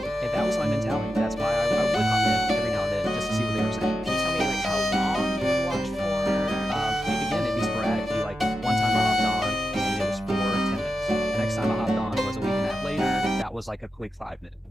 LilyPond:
<<
  \new Staff \with { instrumentName = "Violin" } { \time 5/8 \tempo 4 = 112 d''2 r8 | d''4 fis''4 d''8~ | d''8 ees''4. r8 | ees''8 g''8 ees''8 fis''8 ees''8 |
d''8 c''8 d''4 ees''8 | fis''8 g''8 d''8 ees''8 d''8 | d''8 fis''8 fis''4. | ees''8 g''8 d''8 ees''4 |
d''2 r8 | c''8 d''8 ees''8 fis''8 g''8 | }
  \new Staff \with { instrumentName = "Nylon-string guitar" } { \time 5/8 << { r8 <fis a d' fis'>8 r8 <fis a d' fis'>8 <fis a d' fis'>8 | r8 <fis a d' fis'>8 r8 <fis a d' fis'>8 <fis a d' fis'>8 | r8 <fis a d' fis'>8 r8 <fis a d' fis'>8 <fis a d' fis'>8 | r8 <g c' ees' g'>8 r8 <g c' ees' g'>8 <g c' ees' g'>8 |
r8 <g c' ees' g'>8 r8 <g c' ees' g'>8 <g c' ees' g'>8 | r8 <fis a d' fis'>8 r8 <fis a d' fis'>8 <fis a d' fis'>8 | r8 <fis a d' fis'>8 r8 <fis a d' fis'>8 <fis a d' fis'>8 | r8 <g c' ees' g'>8 r8 <g c' ees' g'>8 <g c' ees' g'>8 |
r8 <fis a d' fis'>8 r8 <fis a d' fis'>8 <fis a d' fis'>8 | r8 <g c' ees' g'>8 r8 <g c' ees' g'>8 <g c' ees' g'>8 | } \\ { d4 a,4 r8 | d4 a,4 r8 | d4 a,4 r8 | c4 g,4 r8 |
c4 g,4 r8 | d4 a,4 r8 | d4 a,4 r8 | c4 g,4 r8 |
d4 a,4 r8 | c4 g,4 r8 | } >> }
>>